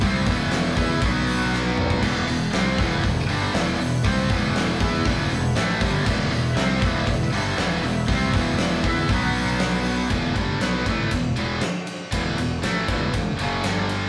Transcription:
Already playing: E4 B4 E5
0.01 C2 C3 G3 C4, kick, open hi-hat
0.26 E1 E2 B2 E3, kick, open hi-hat
0.51 snare, open hi-hat
0.76 E2 E3 B3 E4, kick, open hi-hat
1.02 B1 B2 F#3 B3 F#4 C#5, kick, open hi-hat
1.27 open hi-hat
1.53 snare
1.77 mid tom
1.90 kick
2.02 E1 E2 B2 E3 E4 B4 F#5, kick, crash
2.27 E1 E2 B2, open hi-hat
2.53 C2 C3 G3 C4, snare, open hi-hat
2.78 E1 E2 B2 E3, kick, open hi-hat
3.04 E1 E2 B2, kick, open hi-hat
3.28 G1 G2 D3 G3, open hi-hat
3.53 E1 E2 B2 E3, snare, open hi-hat
3.78 E1 E2 B2, open hi-hat
4.04 C2 C3 G3 C4, kick, open hi-hat
4.30 E1 E2 B2 E3, kick, open hi-hat
4.56 snare, open hi-hat
4.80 E2 E3 B3 E4, kick, snare, open hi-hat
5.05 E1 E2 B2 E3, kick, open hi-hat
5.30 E1 E2 B2, open hi-hat
5.55 A1 A2 E3 A3, snare, open hi-hat
5.80 G1 G2 D3 G3, kick, open hi-hat
6.05 E1 E2 B2 E3 E5, kick, crash
6.32 E1 E2 B2, open hi-hat
6.56 C2 C3 G3 C4, snare, open hi-hat
6.82 E1 E2 B2 E3, kick, open hi-hat
7.07 E1 E2 B2, kick, open hi-hat
7.32 G1 G2 D3 G3, open hi-hat
7.57 E1 E2 B2 E3, snare, open hi-hat
7.83 E1 E2 B2, open hi-hat
8.08 C2 C3 G3 C4, kick, open hi-hat
8.32 E1 E2 B2 E3, kick, open hi-hat
8.58 snare, open hi-hat
8.83 E2 E3 B3 E4, kick, open hi-hat
9.09 B1 B2 F#3 B3 F#4 C#5, kick, open hi-hat
9.34 open hi-hat
9.60 snare, open hi-hat
9.85 open hi-hat
10.09 E1 E2 B2 E3, kick, ride
10.35 G1 G2 D3 G3, kick, ride
10.60 B1 B2 F#3 B3, snare, ride
10.86 A1 A2 E3 A3, kick, ride
11.11 E1 E2 B2, kick, ride
11.36 E1 E2 B2 E3, ride
11.61 snare, ride
11.87 ride
12.12 E1 E2 B2 E3, kick, ride
12.38 E1 E2 B2, ride
12.63 A1 A2 E3 A3, snare, ride
12.88 E1 E2 B2 E3, kick, ride
13.13 E1 E2 B2, kick, ride
13.39 F#1 F#2 C#3 F#3, ride
13.64 G1 G2 D3 G3, snare, ride
13.89 ride

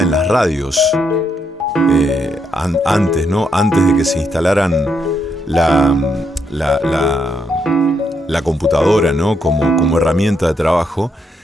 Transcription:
0.12 D#5
0.77 D#5
0.93 E3
1.10 A4
1.60 G#5
1.75 E3 C#4
2.08 C#5
2.74 C#5
2.91 E3
3.07 G#4
3.57 G#5
3.72 E3 C#4
4.06 C#5
4.72 C#5
4.87 E3
5.05 G#4
5.54 F#5
5.68 E3 C#4
6.02 C#5
6.68 C#5
6.83 E3
7.00 G#4
7.50 F#5
7.66 E3 C#4
7.99 C#5
8.64 C#5
8.81 E3
8.96 G#4
9.46 E5
9.62 E3 C4
9.95 B4

